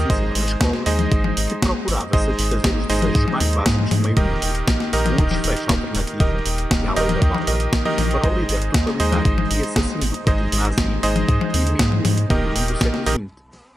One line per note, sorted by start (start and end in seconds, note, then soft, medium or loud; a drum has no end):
0.10 0.31 G#1 medium
0.10 0.83 G#3 medium
0.10 0.83 D#4 medium
0.10 0.83 G#4 medium
0.10 0.83 C5 medium
0.10 0.83 D#5 medium
0.10 kick loud
0.10 closed hi-hat medium
0.35 0.56 G#1 medium
0.35 open hi-hat loud
0.48 closed hi-hat medium
0.61 0.71 D#2 medium
0.61 kick loud
0.61 snare loud
0.61 closed hi-hat medium
0.73 snare soft
0.86 1.07 D#2 medium
0.86 2.10 G#3 medium
0.86 2.10 D#4 medium
0.86 2.10 G#4 medium
0.86 2.10 C5 medium
0.86 2.10 D#5 loud
0.86 open hi-hat medium
0.99 closed hi-hat medium
0.99 high tom medium
1.12 1.32 G#1 medium
1.12 kick loud
1.12 closed hi-hat medium
1.24 high tom medium
1.37 1.47 G#1 medium
1.37 open hi-hat loud
1.50 closed hi-hat medium
1.62 1.73 G#1 medium
1.62 kick loud
1.62 snare loud
1.62 closed hi-hat medium
1.88 1.98 G#1 medium
1.88 open hi-hat medium
2.01 closed hi-hat soft
2.13 2.34 G#1 medium
2.13 2.87 G#3 medium
2.13 2.87 D#4 medium
2.13 2.87 G#4 medium
2.13 2.87 C5 medium
2.13 2.87 D#5 medium
2.13 kick loud
2.13 closed hi-hat medium
2.39 2.60 G#1 loud
2.39 open hi-hat loud
2.51 closed hi-hat soft
2.64 2.85 G#1 medium
2.64 kick loud
2.64 snare loud
2.64 closed hi-hat medium
2.90 3.10 G#1 medium
2.90 4.14 G#3 medium
2.90 4.14 D#4 medium
2.90 4.14 G#4 medium
2.90 4.14 C5 medium
2.90 4.14 D#5 loud
2.90 open hi-hat medium
3.02 closed hi-hat medium
3.02 high tom medium
3.15 3.25 G#2 medium
3.15 kick loud
3.15 closed hi-hat medium
3.28 high tom medium
3.40 3.61 D#2 medium
3.40 open hi-hat loud
3.53 closed hi-hat medium
3.66 3.87 G#2 loud
3.66 kick loud
3.66 snare loud
3.66 closed hi-hat medium
3.79 high tom medium
3.91 4.12 G#2 loud
3.91 open hi-hat medium
3.91 high tom medium
4.04 closed hi-hat medium
4.17 4.37 D#1 loud
4.17 4.90 D#3 medium
4.17 4.90 D#4 medium
4.17 4.90 G4 medium
4.17 4.90 A#4 medium
4.17 4.90 D#5 medium
4.17 kick loud
4.17 closed hi-hat medium
4.42 4.63 D#1 medium
4.42 open hi-hat loud
4.55 closed hi-hat medium
4.68 4.78 A#1 medium
4.68 kick loud
4.68 snare loud
4.68 closed hi-hat medium
4.80 snare soft
4.93 5.14 A#1 medium
4.93 6.17 D#3 medium
4.93 6.17 D#4 medium
4.93 6.17 G4 medium
4.93 6.17 A#4 medium
4.93 6.17 D#5 loud
4.93 open hi-hat medium
5.06 closed hi-hat medium
5.06 high tom medium
5.18 5.39 D#1 medium
5.18 kick loud
5.18 closed hi-hat medium
5.31 high tom medium
5.44 5.54 D#1 medium
5.44 open hi-hat loud
5.57 closed hi-hat medium
5.69 5.80 D#1 medium
5.69 kick loud
5.69 snare loud
5.69 closed hi-hat medium
5.95 6.05 D#1 medium
5.95 open hi-hat medium
6.07 closed hi-hat soft
6.20 6.41 D#1 loud
6.20 6.93 D#3 medium
6.20 6.93 D#4 medium
6.20 6.93 G4 medium
6.20 6.93 A#4 medium
6.20 6.93 D#5 medium
6.20 kick loud
6.20 closed hi-hat medium
6.46 6.66 D#1 medium
6.46 open hi-hat loud
6.58 closed hi-hat soft
6.71 6.92 D#1 medium
6.71 kick loud
6.71 snare loud
6.71 closed hi-hat medium
6.96 7.17 D#1 medium
6.96 7.45 D#3 medium
6.96 7.45 D#4 medium
6.96 7.45 G4 medium
6.96 7.45 A#4 medium
6.96 7.45 D#5 loud
6.96 open hi-hat medium
7.09 closed hi-hat soft
7.09 high tom medium
7.22 7.32 D#2 medium
7.22 kick loud
7.22 closed hi-hat medium
7.35 high tom medium
7.47 7.68 A#1 medium
7.47 7.82 D#3 medium
7.47 7.82 D#4 medium
7.47 7.82 G4 medium
7.47 7.82 A#4 medium
7.47 7.82 D#5 medium
7.47 open hi-hat loud
7.60 closed hi-hat medium
7.73 7.83 A#1 medium
7.73 kick loud
7.73 snare loud
7.73 closed hi-hat medium
7.85 8.21 D#3 medium
7.85 8.21 D#4 medium
7.85 8.21 G4 medium
7.85 8.21 A#4 medium
7.85 8.20 D#5 loud
7.85 high tom medium
7.98 8.19 A#1 medium
7.98 open hi-hat medium
7.98 high tom medium
8.11 closed hi-hat soft
8.24 8.44 G#1 medium
8.24 8.97 G#3 medium
8.24 8.97 D#4 medium
8.24 8.97 G#4 medium
8.24 8.97 C5 medium
8.24 8.97 D#5 medium
8.24 kick loud
8.24 closed hi-hat medium
8.49 8.70 G#1 medium
8.49 open hi-hat loud
8.62 closed hi-hat soft
8.74 8.85 D#2 medium
8.74 kick loud
8.74 snare loud
8.74 closed hi-hat medium
8.87 snare soft
9.00 9.21 D#2 medium
9.00 10.24 G#3 medium
9.00 10.24 D#4 medium
9.00 10.24 G#4 medium
9.00 10.24 C5 medium
9.00 10.24 D#5 loud
9.00 open hi-hat medium
9.13 closed hi-hat soft
9.13 high tom medium
9.25 9.46 G#1 medium
9.25 kick loud
9.25 closed hi-hat medium
9.38 high tom medium
9.51 9.61 G#1 medium
9.51 open hi-hat loud
9.63 closed hi-hat soft
9.76 9.86 G#1 medium
9.76 kick loud
9.76 snare loud
9.76 closed hi-hat medium
10.02 10.12 G#1 medium
10.02 open hi-hat medium
10.14 closed hi-hat soft
10.27 10.48 G#1 medium
10.27 11.00 G#3 medium
10.27 11.00 D#4 medium
10.27 11.00 G#4 medium
10.27 11.00 C5 medium
10.27 11.00 D#5 medium
10.27 kick loud
10.27 closed hi-hat medium
10.52 10.73 G#1 loud
10.52 open hi-hat loud
10.65 closed hi-hat soft
10.78 10.98 G#1 medium
10.78 kick loud
10.78 snare loud
10.78 closed hi-hat medium
11.03 11.24 G#1 medium
11.03 12.27 G#3 medium
11.03 12.27 D#4 medium
11.03 12.27 G#4 medium
11.03 12.27 C5 medium
11.03 12.27 D#5 loud
11.03 open hi-hat medium
11.16 closed hi-hat medium
11.16 high tom medium
11.29 11.39 G#2 medium
11.29 kick loud
11.29 closed hi-hat medium
11.41 high tom medium
11.54 11.75 D#2 medium
11.54 open hi-hat loud
11.67 closed hi-hat soft
11.79 12.00 G#2 loud
11.79 kick medium
11.79 snare loud
11.79 closed hi-hat medium
11.92 high tom medium
12.05 12.26 G#2 loud
12.05 open hi-hat medium
12.05 high tom medium
12.18 closed hi-hat soft
12.30 12.51 D#1 loud
12.30 13.04 D#3 medium
12.30 13.04 D#4 medium
12.30 13.04 G4 medium
12.30 13.04 A#4 medium
12.30 13.04 D#5 medium
12.30 kick loud
12.30 closed hi-hat medium
12.56 12.76 D#1 medium
12.56 open hi-hat loud
12.68 closed hi-hat medium
12.81 12.91 A#1 medium
12.81 kick loud
12.81 snare loud
12.81 closed hi-hat medium
12.94 snare soft
13.06 13.17 A#1 medium
13.06 13.17 D#3 medium
13.06 13.17 D#4 medium
13.06 13.17 G4 medium
13.06 13.17 A#4 medium
13.06 13.17 D#5 loud
13.06 open hi-hat medium